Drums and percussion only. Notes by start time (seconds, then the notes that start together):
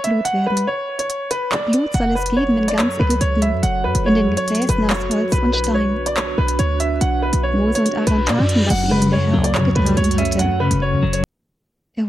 0.04 closed hi-hat
0.25 closed hi-hat
0.57 closed hi-hat
0.99 closed hi-hat
1.10 closed hi-hat
1.31 closed hi-hat
1.52 clap
1.73 closed hi-hat
1.94 closed hi-hat
2.26 closed hi-hat
2.68 closed hi-hat
2.79 clap
3.10 closed hi-hat
3.21 closed hi-hat
3.42 closed hi-hat
3.63 closed hi-hat
3.95 closed hi-hat
4.37 closed hi-hat
4.48 closed hi-hat
4.55 closed hi-hat
4.62 closed hi-hat
4.69 closed hi-hat
4.90 clap
5.11 closed hi-hat
5.32 closed hi-hat
5.64 closed hi-hat
6.06 closed hi-hat
6.17 clap
6.48 closed hi-hat
6.59 closed hi-hat
6.80 closed hi-hat
7.01 closed hi-hat
7.33 closed hi-hat
7.75 closed hi-hat
7.86 closed hi-hat
8.07 closed hi-hat
8.28 clap
8.49 closed hi-hat
8.70 closed hi-hat, crash
9.02 closed hi-hat
9.44 closed hi-hat
9.55 clap
9.86 closed hi-hat
9.97 closed hi-hat
10.04 closed hi-hat
10.11 closed hi-hat
10.18 closed hi-hat
10.25 closed hi-hat
10.32 closed hi-hat
10.39 closed hi-hat
10.71 closed hi-hat
11.13 closed hi-hat